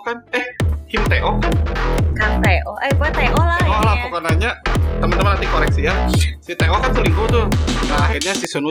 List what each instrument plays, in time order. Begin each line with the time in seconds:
0.60 wobble bass E1, kick
0.96 wobble bass E1
1.06 kick
1.42 wobble bass G1
1.52 kick
1.75 wobble bass E1
1.98 kick
2.21 wobble bass B1
2.44 kick
2.91 wobble bass E1, kick
3.04 wobble bass G1
3.14 wobble bass E1
3.37 kick
3.60 wobble bass B1, kick
3.83 wobble bass E1, kick
4.29 wobble bass E1, kick
4.66 wobble bass E1
4.75 kick
5.12 wobble bass G1
5.21 kick
5.44 wobble bass E1
5.67 kick
5.91 wobble bass B1
6.14 kick
6.60 wobble bass E1, kick
6.73 wobble bass G1
6.83 wobble bass E1
7.06 wobble bass E1, kick
7.29 kick
7.52 wobble bass E1, kick, snare
7.67 snare
7.83 snare
7.89 wobble bass E1
7.98 kick, snare, closed hi-hat
8.21 open hi-hat
8.35 snare, closed hi-hat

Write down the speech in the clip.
kan, eh Kim Tae Oh kan, Kang Teo, eh pokoknya Teo lah Tae Oh lah pokoknya. teman-teman nanti koreksi ya. Si Tae Oh kan selingkuh tuh. Nah, akhirnya si Sunu